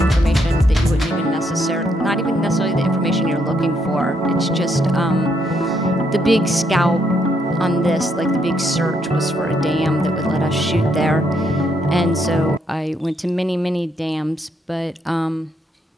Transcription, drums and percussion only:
0.10 kick, clap, muted conga, high conga, shaker
0.26 shaker
0.34 kick, clap, mid tom, high conga, low conga, shaker
0.50 shaker
0.60 kick, muted conga, shaker
0.76 clap
0.86 high conga, low conga, shaker
1.01 clap, muted conga, shaker

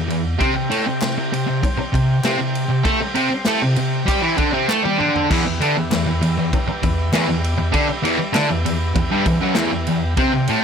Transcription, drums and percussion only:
0.10 ride
0.41 kick, ride
0.71 ride
1.02 snare, clap, ride
1.33 ride
1.63 kick, ride
1.94 kick, ride
2.24 snare, clap, ride
2.55 ride
2.85 kick, ride
3.15 ride
3.45 snare, clap, ride
3.76 ride
4.08 kick, clap, ride
4.38 kick, ride
4.68 snare, clap
4.85 high tom
5.00 mid tom
5.16 floor tom
5.31 kick, crash
5.61 ride
5.92 snare, clap, ride
6.22 ride
6.53 kick, ride
6.83 kick, ride
7.13 snare, clap, ride
7.44 ride
7.73 kick, ride
8.05 ride
8.35 snare, clap, ride
8.66 ride
8.95 kick, ride
9.26 kick, ride
9.55 snare, clap, ride
9.87 ride
10.17 kick, ride
10.47 ride

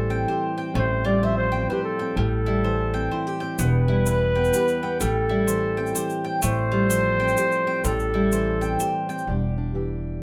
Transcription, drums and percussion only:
3.59 shaker
4.06 shaker
4.44 shaker
4.53 shaker
4.68 shaker
5.01 shaker
5.48 shaker
5.87 shaker
5.95 shaker
6.10 shaker
6.42 shaker
6.90 shaker
7.28 shaker
7.37 shaker
7.52 shaker
7.84 shaker
8.00 shaker
8.32 shaker
8.62 shaker
8.80 shaker
9.09 shaker
9.18 shaker

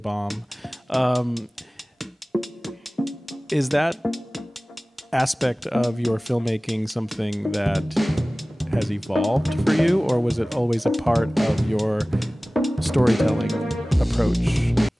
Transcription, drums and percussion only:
0.30 kick, closed hi-hat
0.52 closed hi-hat
0.73 closed hi-hat
0.94 kick, closed hi-hat
1.15 closed hi-hat
1.37 closed hi-hat
1.58 closed hi-hat
1.79 closed hi-hat
2.01 kick, closed hi-hat
2.22 closed hi-hat
2.43 closed hi-hat
2.64 kick, closed hi-hat
2.86 closed hi-hat
3.07 closed hi-hat
3.28 closed hi-hat
3.50 closed hi-hat
3.71 kick, closed hi-hat
3.92 closed hi-hat
4.13 closed hi-hat
4.35 kick, closed hi-hat
4.56 closed hi-hat
4.77 closed hi-hat
4.98 closed hi-hat
5.20 closed hi-hat
5.41 kick, closed hi-hat
5.62 closed hi-hat
5.83 closed hi-hat
6.05 kick, closed hi-hat
6.26 closed hi-hat
6.47 closed hi-hat
6.69 closed hi-hat
6.90 closed hi-hat
7.11 kick, closed hi-hat
7.33 closed hi-hat
7.54 closed hi-hat
7.66 high conga
7.75 kick, closed hi-hat, high conga
7.97 snare, closed hi-hat
8.09 high conga
8.17 closed hi-hat, low conga
8.39 closed hi-hat
8.60 closed hi-hat, high conga
8.73 low conga
8.81 kick, closed hi-hat
9.03 closed hi-hat
9.24 closed hi-hat
9.36 high conga
9.45 kick, closed hi-hat, high conga
9.58 low conga
9.67 snare, closed hi-hat
9.79 high conga
9.88 closed hi-hat
10.09 closed hi-hat
10.30 closed hi-hat, high conga
10.52 kick, closed hi-hat
10.73 closed hi-hat
10.94 closed hi-hat
11.06 high conga
11.15 kick, closed hi-hat, high conga
11.37 snare, closed hi-hat
11.49 high conga
11.58 closed hi-hat, low conga
11.79 closed hi-hat
12.00 closed hi-hat, high conga
12.13 low conga
12.22 kick, closed hi-hat
12.43 closed hi-hat
12.64 closed hi-hat
12.78 high conga
12.86 kick, closed hi-hat, high conga
12.98 low conga
13.07 snare, closed hi-hat
13.20 high conga
13.28 closed hi-hat
13.41 kick
13.49 closed hi-hat
13.71 closed hi-hat, high conga
13.91 kick, closed hi-hat, crash, muted conga
14.13 closed hi-hat
14.35 closed hi-hat
14.47 muted conga, high conga
14.56 closed hi-hat, high conga
14.77 snare, closed hi-hat

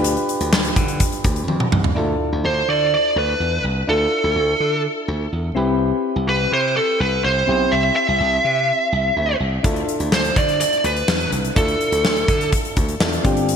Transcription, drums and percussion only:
0.04 closed hi-hat
0.17 closed hi-hat
0.29 closed hi-hat
0.41 closed hi-hat
0.53 snare
0.65 closed hi-hat
0.76 kick, closed hi-hat
0.88 closed hi-hat
1.00 kick, closed hi-hat
1.12 closed hi-hat
1.24 kick, closed hi-hat
1.36 closed hi-hat
1.48 high tom
1.60 mid tom
1.72 mid tom
1.84 floor tom
9.64 kick, closed hi-hat
9.76 closed hi-hat
9.88 closed hi-hat
10.00 closed hi-hat
10.12 snare
10.24 closed hi-hat
10.36 kick, closed hi-hat
10.49 closed hi-hat
10.61 closed hi-hat
10.73 closed hi-hat
10.84 closed hi-hat
10.96 closed hi-hat
11.08 snare
11.20 closed hi-hat
11.32 closed hi-hat
11.45 closed hi-hat
11.56 kick, closed hi-hat
11.68 closed hi-hat
11.81 closed hi-hat
11.92 closed hi-hat
12.05 snare
12.16 closed hi-hat
12.28 kick, closed hi-hat
12.41 closed hi-hat
12.52 kick, closed hi-hat
12.65 closed hi-hat
12.76 kick, closed hi-hat
12.88 closed hi-hat
13.00 snare
13.13 closed hi-hat
13.25 kick, closed hi-hat
13.37 closed hi-hat
13.49 closed hi-hat

